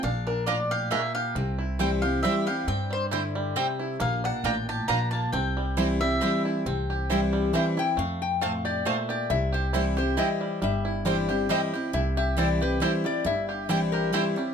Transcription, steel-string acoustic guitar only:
0.03 A#2
0.47 A2
0.92 A#2
1.36 C3
1.79 E3 G3 C4 E4
2.03 C4 E4
2.24 E3 G3 C4 E4
2.47 C4 E4
2.68 G2
3.13 D3
3.56 C3
4.00 A#2
4.44 A2
4.89 A#2
5.33 C3
5.77 E3 G3 C4 E4
6.01 C4 E4
6.21 E3 G3 C4 E4
6.66 C3
7.11 E3 G3 C4 E4
7.53 E3 G3 C4 E4
7.77 C4 E4
7.99 F2
8.43 A2
8.87 A#2
9.30 C3
9.74 E3 G3 C4 E4
9.97 C4 E4
10.17 E3 G3 C4 E4
10.62 G2
11.05 E3 G3 C4 E4
11.29 C4 E4
11.49 E3 G3 C4 E4
11.74 C4 E4
11.93 C3
12.37 E3 G3 C4 E4
12.60 C4 E4
12.80 E3 G3 C4 E4
13.04 C4 E4
13.24 G2
13.69 E3 G3 C4 E4
14.13 E3 G3 C4 E4
14.36 C4 E4

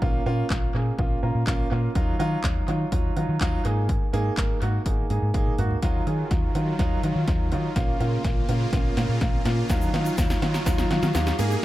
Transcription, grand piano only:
0.02 A#3 C#4 F4
0.26 A#3 C#4 F4
0.74 A#3 C#4 G#4
0.99 A#3 C#4 F4
1.23 A#3 C#4 F4 A#5
1.47 A#3 C#4 F4 F5
1.71 A#3 C#4 F4
1.95 F#3 D#4 F4
2.19 F#3 D#4 F4
2.44 F#3 D#4
2.68 F#3 D#4 F4
2.92 F#3 D#4 F4
3.16 F#3 D#4 F4
3.41 F#3 D#4 F4
3.65 A#3 D#4 G#4
4.13 A#3 D#4 G#4
4.37 A#3 D#4 A#4
4.61 A#3 D#4 F#4
4.86 A#3 D#4 G#4
5.10 A#3 D#4 G#4
5.34 A#3 D#4 G#4
5.58 A#3 D#4 F#4
5.82 F#3 D#4 F4
6.07 F#3 D#4 G#4
6.31 F#3 D#4 F4
6.55 F#3 D#4 F4
6.79 F#3 D#4 F4
7.03 F#3 D#4 F4
7.28 F#3 D#4 F4
7.52 F#3 D#4 F4
7.76 A#3 C#4 F4
8.00 A#3 C#4 F4
8.24 A#3 C#4 F4
8.48 A#3 C#4 F4
8.73 A#3 C#4 F4
8.97 A#3 C#4 F4
9.21 A#3 C#4 F4
9.45 A#3 C#4 F4
9.70 F#3 D#4 F4
9.94 F#3 D#4 F4
10.18 F#3 D#4 F4
10.42 F#3 D#4 F4
10.66 F#3 D#4 F4
10.90 F#3 D#4 F4
11.14 F#3 D#4 F4
11.39 A#3 D#4 G#4

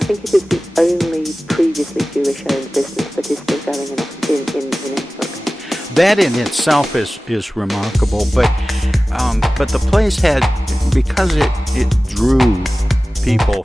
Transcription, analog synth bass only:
0.14 C2
0.26 C2
0.39 C2
0.64 C2
0.76 C2
0.89 C2
1.13 C2
1.25 C2
1.38 G1
1.63 C2
1.75 C2
1.88 C2
2.13 C2
2.25 C2
2.37 C2
2.62 C2
2.74 C2
2.87 C2
3.12 C2
3.24 C2
3.37 G1
3.61 C2
3.73 C2
3.86 C2
4.11 A1
4.23 A1
4.36 A1
4.60 A1
4.72 A1
4.85 A1
5.10 A1
5.22 A1
5.35 A2
5.60 A1
5.72 A1
5.84 A1
6.09 A1
6.21 A1
6.34 A1
6.59 A1
6.71 A1
6.84 A1
8.08 C2
8.20 C2
8.32 C2
8.57 C2
8.69 C2
8.82 C2
9.07 C2
9.19 C2
9.32 G1
9.56 C2
9.68 C2
9.81 C2
10.06 C2
10.18 C2
10.31 C2
10.56 C2
10.68 C2
10.80 C2
11.05 C2
11.17 C2
11.30 G1
11.55 C2
11.67 C2
11.80 C2
12.04 A1
12.16 A1
12.29 A1
12.54 A1
12.66 A1
12.79 A1
13.04 A1
13.15 A1
13.28 A2
13.53 A1

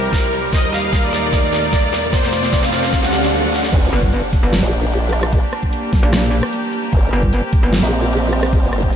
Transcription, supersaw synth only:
Already playing: A#4
0.53 D#5
0.73 F5
1.03 D5
1.43 D5
2.13 C5
2.33 D5
2.63 F5
3.03 F#5

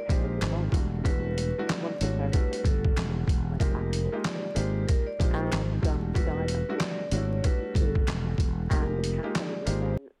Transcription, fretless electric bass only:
0.09 A#1
0.41 G#1
0.72 E1
1.05 E1
2.01 G#1
2.65 G1
2.97 E1
3.60 F1
4.56 G#1
5.20 A#1
5.52 G#1
5.83 E1
6.16 E1
7.12 G#1
7.75 G1
8.07 E1
8.38 E1
8.71 F1
9.67 G#1

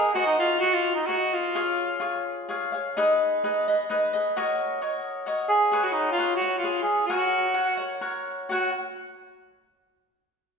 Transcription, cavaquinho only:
Already playing: A#4 D#5 F#5
0.15 F#4 G#4 C5 D#5
0.62 F#4 G#4 C5 D#5
1.09 F#4 G#4 C5 D#5
1.55 F4 G#4 C#5 F5
2.00 F4 G#4 C#5 F5
2.49 F4 G#4 C#5 F5
2.72 G#4 C#5 F5
2.97 D#4 G#4 B4 D#5
3.44 D#4 G#4 B4 D#5
3.68 G#4 B4 D#5
3.89 D#4 G#4 B4 D#5
4.13 G#4 B4 D#5
4.36 F#4 A#4 C#5 D#5
4.81 F#4 A#4 C#5 D#5
5.26 F#4 A#4 C#5 D#5
5.72 G#4 B4 C#5 F#5
6.17 G#4 B4 C#5 F#5
6.41 B4 C#5 F#5
6.64 G#4 B4 C#5 F5
7.09 F#4 A#4 C#5 F#5
7.54 F#4 A#4 C#5 F#5
7.77 A#4 C#5 F#5
8.01 F#4 A#4 C#5 F#5
8.49 F#4 A#4 C#5 F#5

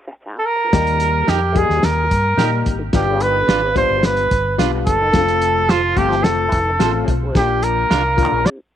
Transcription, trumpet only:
0.38 A4
0.46 A#4
1.29 G4
1.57 G#4
1.84 A#4
2.96 G4
3.22 B4
3.77 C5
4.06 B4
4.87 A4
5.70 F4
5.97 G4
6.24 A4
7.37 G4
7.64 A#4
8.46 D5

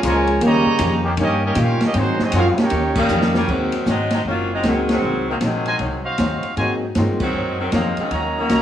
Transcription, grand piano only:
3.48 G#3 A#3 C4 D#4 F#4
4.64 G#3 A#3 C4 D#4 F#4
6.57 G#3 A#3 C4 D#4 F#4
6.96 G#3 A#3 C4 D#4 F4

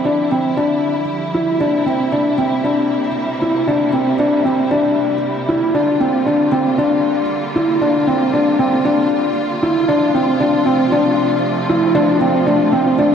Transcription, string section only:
Already playing: D3 F3 G3 E4
1.61 C3 A#3
5.75 D3 A#3 F4
9.89 C3 F3 A3

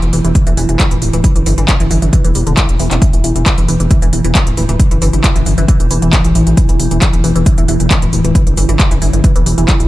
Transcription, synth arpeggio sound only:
0.02 E3
0.13 E3
0.25 E3
0.35 E3
0.47 E3
0.57 E3
0.69 E3
0.80 E3
0.91 E3
1.02 E3
1.13 E3
1.24 E3
1.36 E3
1.46 E3
1.58 E3
1.68 E3
1.80 E3
1.91 E3
2.02 E3
2.13 E3
2.24 E3
2.35 G3
2.47 D3
2.57 E3
2.79 E3
2.91 C4
3.02 E3
3.13 E3
3.24 E3
3.36 E3
3.46 E3
3.58 E3
3.68 E3
3.80 E3
3.91 E3
4.02 E3
4.13 E3
4.24 E3
4.35 E3
4.47 E3
4.57 E3
4.69 E3
4.80 E3
4.91 E3
5.02 E3
5.13 E3
5.24 E3
5.36 E3
5.46 E3
5.58 E3
5.68 E3
5.80 E3
5.91 E3
6.02 E3
6.13 E3
6.24 E3
6.35 E3
6.47 E3
6.57 E3
6.69 E3
6.79 E3
6.91 E3
7.02 E3
7.13 E3
7.24 E3
7.36 E3
7.46 E3
7.58 E3
7.68 E3
7.80 E3
7.91 E3
8.02 E3
8.13 E3
8.25 E3
8.35 E3
8.47 E3
8.57 E3
8.69 E3
8.79 E3
8.91 E3
9.02 E3
9.13 E3
9.24 E3
9.36 E3
9.46 E3
9.58 E3
9.68 E3
9.80 E3

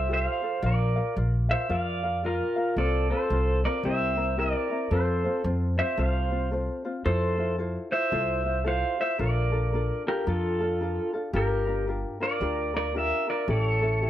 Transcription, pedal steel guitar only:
Already playing: E5
0.13 C5 F5
0.66 A#4 D5
1.51 C5 E5
1.72 D5 F5
2.26 F4 A#4
2.78 A4 D5
3.10 A4 C5
3.65 A#4 D5
3.85 C5 E5
4.39 A#4 D5
4.92 A4 C5
5.79 C5 E5
5.99 C5 F5
7.06 A4 C5
7.92 C5 E5
8.68 C5 F5
9.01 C5 E5
9.20 A#4 D5
10.08 G4 A#4
10.28 F4 A4
11.36 G4 A#4
12.23 A#4 D5
12.77 A#4 D5
12.97 A#4 E5
13.30 A#4 D5
13.50 A4 D5
13.61 C#5

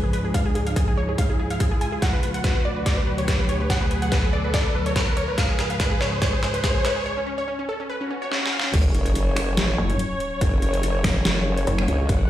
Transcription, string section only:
Already playing: C#2 G#2 F3
2.02 D2 B2 F#3
5.38 C#2 G#2 F3
8.73 F#3 C#4 C#5
12.09 F#5

